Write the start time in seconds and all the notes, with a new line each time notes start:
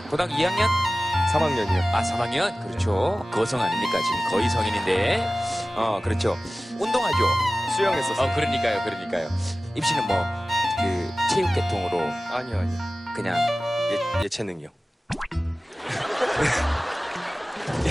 Already playing: A#2 F3 A#3
0.05 tabla te
0.20 A#2
0.31 A5, tabla te
0.44 A#5
0.57 C6, tabla na, tabla ge
0.79 F3
0.85 A#5, tabla ge
1.13 A5, tabla na, tabla ge
1.38 A#3 A#5
1.67 F5, tabla na, tabla ge
1.97 A#3
2.23 tabla na
2.56 A#2
2.77 tabla tin, tabla ge
3.04 tabla na
3.16 F3, tabla ke
3.32 tabla na
3.58 A5
3.72 A#3 A#5
3.85 C6, tabla te
4.01 tabla te
4.12 A#5, tabla ke
4.28 tabla te
4.33 A#3
4.39 A5, tabla na, tabla ge
4.67 A#5
4.89 A5
4.93 A#2 F5, tabla na, tabla ge
5.50 F3, tabla te
5.63 tabla te
5.77 tabla ke
5.90 tabla te
6.04 tabla tin, tabla ge
6.10 A#3
6.31 tabla na
6.45 tabla ke
6.59 tabla te
6.69 A#3
6.85 A5, tabla te
6.98 A#5
7.13 C6, tabla na, tabla ge
7.28 A#2
7.39 A#5, tabla te
7.67 A5, tabla te
7.80 tabla te
7.86 F3
7.93 A#5, tabla ke
8.08 tabla te
8.21 F5, tabla na, tabla ge
8.46 A#3
8.75 tabla na
9.05 A#3
9.30 tabla tin, tabla ge
9.62 A#2
9.83 A#5, tabla na
9.94 A5, tabla te
10.08 F5, tabla na, tabla ge
10.20 F3
10.49 A#5, tabla na
10.64 A5, tabla te
10.77 A#3 F5, tabla na, tabla ge
11.18 A#5, tabla na
11.29 A5, tabla te
11.42 F3 F5, tabla na, tabla ge
11.99 A#3, tabla na
12.26 tabla na
12.53 tabla tin, tabla ge
12.60 A#3
12.80 tabla na
13.07 tabla na
13.20 A#2
13.33 F5
13.47 D5
13.60 D5, tabla tin
13.78 F3
14.01 C5
14.14 D5, tabla na, tabla ge